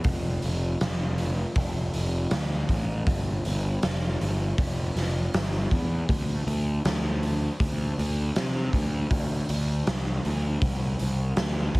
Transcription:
0.04 F1, kick, open hi-hat
0.42 F1, open hi-hat
0.81 F1, snare, open hi-hat
1.18 open hi-hat
1.56 F1, kick, open hi-hat
1.94 F1, open hi-hat
2.31 D2, snare, open hi-hat
2.69 A1, kick, open hi-hat
3.07 G1, kick, open hi-hat
3.45 G1, open hi-hat
3.83 F1, snare, open hi-hat
4.21 G1, open hi-hat
4.58 F1, kick, open hi-hat
4.96 F1, snare, open hi-hat
5.34 G1, snare, open hi-hat
5.71 E2, kick, open hi-hat
6.09 D2, kick, open hi-hat
6.47 D2, open hi-hat
6.85 D2, snare, open hi-hat
7.23 open hi-hat
7.60 D2, kick, open hi-hat
7.98 D2, open hi-hat
8.36 C3, snare, open hi-hat
8.73 D2, kick, open hi-hat
9.11 D2, kick, open hi-hat
9.49 D2, open hi-hat
9.87 C2, snare, open hi-hat
10.25 D2, open hi-hat
10.62 C2, kick, open hi-hat
10.99 C2, open hi-hat
11.37 D2, snare, open hi-hat
11.74 D2, kick, open hi-hat

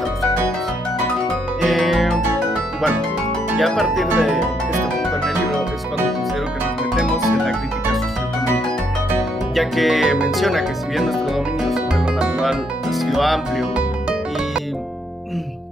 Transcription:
Already playing: B3
0.05 F#1 F#2 F#4 D#5
0.22 B4 F#5
0.36 F#3 B3 D#4 F#4 D#5 G#5 B5
0.54 D#4 F#4 E5
0.68 B1 B2 B3 D#5
0.85 F#5
0.99 F#3 B3 D#4 F#4 D#5 B5
1.10 D#6
1.16 B3 D#4 F#4
1.20 C#6
1.30 F#1 F#2 F#4 D#6
1.48 B4
1.61 F#3 B3 D#4 F#4 D#5 B5
1.79 D#4 C#6
1.93 A1 A2 C#4 B5
2.10 A4 A5
2.23 E3 A3 C#4 E4 C#5 G#5 A5
2.41 C#4 E4 B4 F#5
2.55 E1 E2 A4 E5
2.73 C#4
2.86 E3 A3 C#4 E4 C#5 A5 D#6
3.04 A4 C6
3.17 A1 A2 C#4 C#6
3.35 A4 B5
3.48 E3 A3 C#4 E4 C#5 A5
3.66 E4 G#5
3.79 E1 E2 B4 A5
3.97 C#4 C#5
4.10 E3 A3 C#4 E4 A4 C#5 E5 A5
4.28 B4 A5
4.42 B1 B2 B3 B5
4.60 F#4 A5
4.72 F#3 B3 D#4 F#4 D#5 G#5 B5
4.90 D#4 F#4 B4 G5
5.04 F#1 F#2 F#4 F#5
5.22 B3 E5
5.35 F#3 B3 D#4 F#4 D#5 B5
5.53 F#4 D#5
5.67 B1 B2 F#4
5.84 B4
5.97 F#3 B3 D#4 F#4 D#5 B5
6.15 F#4
6.29 F#1 C#3 B3
6.46 D#4
6.60 B2 B3 F#4 D#5 B5 D#6
6.78 B4 C6
6.92 A1 A2 B3 C#6
6.98 C#4
7.08 E4 B5
7.22 F#1 E3 A3 C#4 E4 A4 C#5 G#5 A5
7.40 C#4 E4 F#5
7.53 G#1 G#2 A4 E5
7.71 A4 B4
7.84 A1 A2 A3 E4 A4 C#5 A5
8.02 E4 E5
8.16 B1 B2 B3 D#5
8.33 F#4 F#5
8.46 F#3 B3 D#4 F#4 D#5 B5
8.64 D#4 F#4 B4 G#5
8.78 F#1 F#2 F#4 A5
8.95 B3 D#5
9.09 F#3 B3 D#4 F#4 D#5 B5
9.27 F#4
9.41 B1 B2 B3
9.58 F#4
9.71 F#3 B3 D#4 F#4
9.90 C#5
10.03 F#1 F#2 B4
10.21 B4
10.34 F#3 B3 D#4 F#4 G#4
10.52 F#4
10.66 B1 B2 D#4
10.83 F#4
10.97 F#3 B3 D#4 F#4 B4
11.14 B3 D#4 F#4
11.28 F#1 F#2 F#4
11.45 B4
11.59 F#3 B3 D#4 F#4
11.76 D#4 F#4 B4
11.90 E2 G#4
12.08 G#4
12.21 E3 G#3 B3 E4 F#4
12.38 E4
12.52 B1 B2 G#4
12.70 B4
12.83 E3 G#3 B3 E4
13.01 G#4
13.14 B1 B2 B3
13.32 D#4
13.45 B1 F#3 B3 D#4 F#4
13.63 B3
13.76 C#2 G#2 B4
13.94 B4
14.07 D#2 F#2 D#5
14.25 F#4
14.35 E2 C#5 D#5

